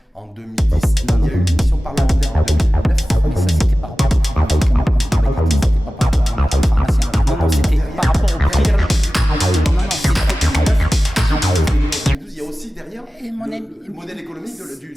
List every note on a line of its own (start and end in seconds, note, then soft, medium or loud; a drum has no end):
0.58 kick loud
0.58 closed hi-hat medium
0.72 0.78 D#2 medium
0.83 kick medium
0.97 closed hi-hat soft
1.09 1.16 A#2 medium
1.09 kick loud
1.09 closed hi-hat medium
1.22 1.29 D#3 medium
1.34 1.49 F#2 medium
1.47 1.57 D#2 medium
1.47 closed hi-hat soft
1.59 1.63 D#2 medium
1.59 kick loud
1.59 closed hi-hat medium
1.98 2.04 C#3 medium
1.98 kick medium
1.98 closed hi-hat soft
2.09 2.17 C#2 medium
2.09 kick loud
2.09 closed hi-hat medium
2.23 closed hi-hat medium
2.35 2.42 D#2 loud
2.48 2.58 D#2 medium
2.48 closed hi-hat soft
2.60 kick loud
2.60 closed hi-hat medium
2.73 2.80 D#2 loud
2.85 kick medium
2.98 closed hi-hat soft
3.10 3.18 A#2 medium
3.10 kick loud
3.10 closed hi-hat medium
3.24 3.30 D#3 medium
3.35 3.50 F#2 medium
3.49 3.59 D#2 medium
3.49 closed hi-hat soft
3.60 3.65 D#2 medium
3.60 kick loud
3.60 closed hi-hat medium
3.99 4.06 C#3 loud
3.99 kick medium
3.99 closed hi-hat soft
4.11 4.18 C#2 medium
4.11 kick loud
4.11 closed hi-hat medium
4.24 closed hi-hat medium
4.36 4.44 D#2 loud
4.50 4.59 D#2 medium
4.50 closed hi-hat soft
4.62 kick loud
4.62 closed hi-hat medium
4.75 4.81 C#2 loud
4.87 kick medium
5.00 closed hi-hat soft
5.12 5.19 G#2 medium
5.12 kick loud
5.12 closed hi-hat medium
5.25 5.32 C#3 medium
5.37 5.52 E2 medium
5.51 5.60 C#2 medium
5.51 closed hi-hat soft
5.62 5.67 C#2 medium
5.62 kick loud
5.62 closed hi-hat medium
6.01 6.08 B2 loud
6.01 kick medium
6.01 closed hi-hat soft
6.13 6.20 B1 medium
6.13 kick loud
6.13 closed hi-hat medium
6.26 closed hi-hat medium
6.38 6.45 C#2 loud
6.51 6.61 C#2 medium
6.51 closed hi-hat soft
6.63 kick loud
6.63 closed hi-hat medium
6.77 6.83 C#2 loud
6.88 kick medium
7.02 closed hi-hat soft
7.14 7.21 G#2 loud
7.14 kick loud
7.14 closed hi-hat medium
7.27 7.34 C#3 medium
7.27 closed hi-hat soft
7.39 7.54 E2 medium
7.52 7.62 C#2 medium
7.52 closed hi-hat soft
7.64 7.69 C#2 medium
7.64 kick loud
7.64 closed hi-hat medium
8.03 8.09 B2 loud
8.03 kick medium
8.03 closed hi-hat soft
8.14 8.22 B1 medium
8.14 kick loud
8.14 closed hi-hat medium
8.28 closed hi-hat medium
8.40 8.47 C#2 loud
8.53 8.63 C#2 medium
8.53 closed hi-hat soft
8.65 kick loud
8.65 closed hi-hat medium
8.78 8.85 D#2 loud
8.78 snare soft
8.90 kick medium
8.90 closed hi-hat medium
8.90 open hi-hat medium
9.03 closed hi-hat soft
9.15 9.23 A#2 medium
9.15 kick loud
9.15 snare loud
9.15 clap loud
9.15 closed hi-hat medium
9.29 9.35 D#3 medium
9.40 9.55 F#2 medium
9.40 closed hi-hat medium
9.40 open hi-hat medium
9.54 9.64 D#2 medium
9.54 snare soft
9.54 closed hi-hat soft
9.66 finger snap medium
9.66 kick loud
9.66 closed hi-hat medium
9.79 closed hi-hat soft
9.91 closed hi-hat medium
9.91 open hi-hat loud
10.04 10.11 C#3 medium
10.04 kick medium
10.04 closed hi-hat soft
10.16 10.24 C#2 medium
10.16 kick loud
10.16 snare loud
10.16 clap loud
10.16 closed hi-hat medium
10.29 finger snap medium
10.29 closed hi-hat medium
10.41 10.49 D#2 medium
10.41 closed hi-hat medium
10.41 open hi-hat medium
10.55 10.65 D#2 medium
10.55 finger snap medium
10.55 snare soft
10.55 closed hi-hat soft
10.66 kick loud
10.66 closed hi-hat medium
10.66 open hi-hat medium
10.80 10.87 D#2 loud
10.80 snare soft
10.92 kick medium
10.92 closed hi-hat medium
10.92 open hi-hat medium
11.05 snare soft
11.05 closed hi-hat soft
11.17 11.24 A#2 medium
11.17 kick loud
11.17 snare loud
11.17 clap loud
11.17 closed hi-hat medium
11.30 11.37 D#3 medium
11.42 11.57 F#2 medium
11.42 closed hi-hat medium
11.42 open hi-hat medium
11.56 11.65 D#2 medium
11.56 closed hi-hat soft
11.67 finger snap medium
11.67 kick loud
11.67 closed hi-hat medium
11.92 closed hi-hat medium
11.92 open hi-hat medium
12.06 12.12 C#3 loud
12.06 kick medium
12.06 closed hi-hat soft